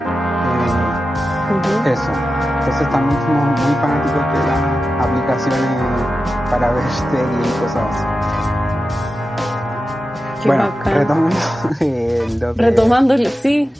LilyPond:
<<
  \new Staff \with { instrumentName = "Pipe organ" } { \time 4/4 \key aes \major \tempo 4 = 62 c''4. c''8 bes'4 f'4 | g'4. g'8 f'8 aes'8 ees'8 g'8 | aes'2. r4 | }
  \new Staff \with { instrumentName = "Pipe organ" } { \clef bass \time 4/4 \key aes \major << { <aes c'>2 <bes des'>2 | <bes des'>2 <aes c'>4 <g des'>4 | <aes c'>1 | } \\ { <f, f>4 ees4 <des, des>4 bes,4 | <ees, ees>4 g4 <f,, f,>4 <ees, ees>4 | <aes,, aes,>4 bes,4 c4 bes,4 | } >> }
>>